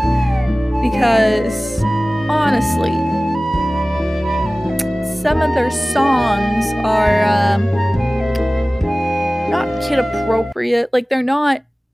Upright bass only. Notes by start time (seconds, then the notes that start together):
0.03 B1
0.90 A#1
1.78 A1
2.66 E2
3.54 D2
4.42 A1
5.30 E2
6.19 B1
7.06 G2
7.94 C2
8.81 F2
9.69 C2